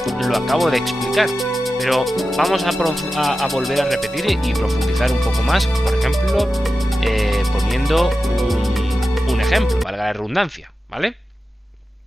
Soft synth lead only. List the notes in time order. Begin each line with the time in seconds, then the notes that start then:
Already playing: B4
0.35 A4
0.61 A4
0.81 A4
0.87 G4
1.40 B4
1.93 B4
2.07 A4
3.77 C#5
4.18 B4
4.56 A4
4.82 A4
5.09 B4
5.61 A4
6.14 D5
6.28 C#5
7.98 C#5
8.39 B4
8.77 A4
8.84 B4
8.92 A4
9.44 A4
9.56 B4
9.70 A4